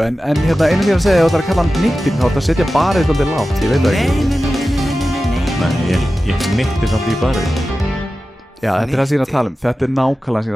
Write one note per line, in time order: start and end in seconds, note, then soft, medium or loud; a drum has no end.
0.35 0.67 G1 loud
0.35 0.45 G3 loud
0.35 0.47 A#3 medium
0.35 0.47 F4 medium
0.35 0.47 G4 medium
0.35 0.47 A4 medium
0.35 kick loud
0.35 ride medium
0.35 high conga loud
0.48 snare soft
0.59 ride medium
0.70 0.80 G1 medium
0.70 0.81 A#3 medium
0.70 0.80 A#3 loud
0.70 0.81 F4 medium
0.70 0.81 G4 medium
0.70 0.81 A4 loud
0.70 snare soft
0.70 high conga medium
0.82 0.92 C4 medium
0.82 snare loud
0.82 ride medium
0.94 kick loud
0.94 low conga medium
1.05 1.15 D2 medium
1.05 1.15 G3 medium
1.05 1.16 A#3 medium
1.05 1.16 F4 medium
1.05 1.16 G4 medium
1.05 1.16 A4 medium
1.05 open hi-hat medium
1.17 1.63 G4 medium
1.17 ride soft
1.17 high conga loud
1.28 1.38 G1 loud
1.28 ride medium
1.41 1.57 A#3 medium
1.41 1.57 F4 medium
1.41 1.57 G4 medium
1.41 1.57 A4 medium
1.52 kick medium
1.52 ride medium
1.52 high conga medium
1.64 1.73 G2 medium
1.64 1.74 G3 medium
1.64 kick loud
1.75 1.92 A#3 medium
1.75 1.85 C4 medium
1.75 1.92 F4 medium
1.75 1.92 G4 medium
1.75 1.92 A4 medium
1.75 snare loud
1.75 ride medium
1.87 2.05 F2 loud
1.87 1.97 D4 medium
1.87 snare soft
1.87 high conga medium
1.98 2.08 G3 medium
1.98 ride medium
2.11 2.19 D2 medium
2.21 2.53 G1 loud
2.21 2.31 G3 loud
2.21 2.33 A#3 medium
2.21 2.33 F4 medium
2.21 2.33 G4 medium
2.21 2.33 A4 medium
2.21 kick loud
2.21 ride medium
2.21 high conga loud
2.45 kick loud
2.45 ride medium
2.57 2.66 G1 medium
2.57 2.66 A#3 loud
2.57 2.67 A#3 medium
2.57 2.67 F4 medium
2.57 2.67 G4 medium
2.57 2.67 A4 loud
2.57 high conga medium
2.68 2.78 C4 medium
2.68 snare loud
2.68 ride medium
2.80 snare medium
2.80 low conga medium
2.91 3.01 D2 medium
2.91 3.01 G3 medium
2.91 3.02 A#3 medium
2.91 3.02 F4 medium
2.91 3.02 G4 medium
2.91 3.02 A4 loud
2.91 ride medium
3.04 3.49 G4 medium
3.04 kick loud
3.04 high conga loud
3.15 3.24 G1 loud
3.15 ride medium
3.27 3.43 A#3 medium
3.27 3.43 F4 medium
3.27 3.43 G4 medium
3.27 3.43 A4 medium
3.38 ride medium
3.38 high conga medium
3.50 3.59 G2 medium
3.50 3.60 G3 medium
3.50 kick loud
3.61 3.78 A#3 medium
3.61 3.71 C4 medium
3.61 3.78 F4 medium
3.61 3.78 G4 medium
3.61 3.78 A4 loud
3.61 ride medium
3.73 3.91 F2 loud
3.73 3.83 D4 medium
3.73 snare medium
3.73 high conga loud
3.85 3.94 G3 medium
3.85 snare loud
3.85 ride medium
3.97 4.05 D2 medium
4.08 4.39 F1 loud
4.08 7.76 D#3 medium
4.08 4.17 F3 loud
4.08 7.76 G#3 medium
4.08 4.19 G#3 medium
4.08 4.19 D#4 medium
4.08 7.76 F4 medium
4.08 4.19 F4 medium
4.08 5.92 G4 medium
4.08 4.19 G4 medium
4.08 kick loud
4.08 ride medium
4.08 high conga medium
4.20 snare soft
4.31 ride medium
4.43 4.52 F1 medium
4.43 4.53 G#3 medium
4.43 4.52 G#3 loud
4.43 4.53 D#4 medium
4.43 4.53 F4 medium
4.43 4.53 G4 loud
4.43 snare soft
4.43 high conga medium
4.54 4.64 A#3 medium
4.54 snare loud
4.54 ride medium
4.67 kick loud
4.67 low conga medium
4.78 4.87 D2 medium
4.78 4.87 F3 medium
4.78 4.88 G#3 medium
4.78 4.89 D#4 medium
4.78 4.88 F4 medium
4.78 4.89 G4 loud
4.78 open hi-hat medium
4.90 5.35 F4 medium
4.90 ride soft
4.90 high conga loud
5.01 5.10 F1 loud
5.01 ride medium
5.13 5.29 G#3 medium
5.13 5.29 D#4 medium
5.13 5.29 F4 medium
5.13 5.29 G4 medium
5.24 kick loud
5.24 ride medium
5.24 high conga medium
5.36 5.45 F2 medium
5.36 5.46 F3 medium
5.36 kick loud
5.47 5.64 G#3 medium
5.47 5.57 A#3 medium
5.47 5.64 D#4 medium
5.47 5.64 F4 medium
5.47 5.64 G4 loud
5.47 snare loud
5.47 ride medium
5.59 5.77 D#2 loud
5.59 5.70 C4 medium
5.59 snare soft
5.59 high conga medium
5.70 5.80 F3 medium
5.70 ride medium
5.83 5.91 C2 medium
5.94 6.25 F1 loud
5.94 6.03 F3 loud
5.94 6.05 G#3 medium
5.94 6.05 D#4 medium
5.94 6.05 F4 medium
5.94 6.05 G4 medium
5.94 7.79 G#4 medium
5.94 kick loud
5.94 ride medium
5.94 high conga medium
6.17 kick loud
6.17 ride medium
6.29 6.38 F1 medium
6.29 6.38 G#3 loud
6.29 6.39 G#3 medium
6.29 6.39 D#4 medium
6.29 6.39 F4 medium
6.29 6.39 G4 loud
6.29 high conga medium
6.40 6.50 A#3 medium
6.40 snare loud
6.40 ride medium
6.52 snare medium
6.52 low conga medium
6.64 6.73 D2 medium
6.64 6.73 F3 medium
6.64 6.74 G#3 medium
6.64 6.74 D#4 medium
6.64 6.74 F4 medium
6.64 6.74 G4 loud
6.64 ride medium
6.76 7.21 F4 medium
6.76 kick loud
6.76 high conga medium
6.87 6.96 F1 loud
6.87 ride medium
6.99 7.15 G#3 medium
6.99 7.15 D#4 medium
6.99 7.15 F4 medium
6.99 7.15 G4 medium
7.10 ride medium
7.10 high conga medium
7.22 7.31 F2 medium
7.22 7.32 F3 medium
7.22 kick loud
7.33 7.50 G#3 medium
7.33 7.43 A#3 medium
7.33 7.50 D#4 medium
7.33 7.50 F4 medium
7.33 7.50 G#4 medium
7.33 ride medium
7.45 7.63 D#2 loud
7.45 7.56 C4 medium
7.45 snare medium
7.45 high conga medium
7.57 7.66 F3 medium
7.57 snare loud
7.57 ride medium
7.69 7.77 C2 medium
7.69 7.78 G#3 medium
7.69 7.78 D#4 medium
7.69 7.78 F4 medium
7.69 7.78 G4 loud
7.80 8.02 G1 loud
7.80 8.02 A#2 medium
7.80 8.02 G3 medium
7.80 8.02 A3 medium
7.80 7.97 A#3 medium
7.80 7.97 F4 medium
7.80 8.02 F4 medium
7.80 7.97 G4 medium
7.80 8.02 G4 medium
7.80 7.97 A4 loud
7.80 kick loud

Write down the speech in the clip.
En, en hérna, eina sem ég er að segja, ég ætlar að kalla hann hnittin Þá ertu að setja barið svolítið lágt, ég veit Já, þetta er það sem ég er að tala um, þetta er nákvæmlega sem ég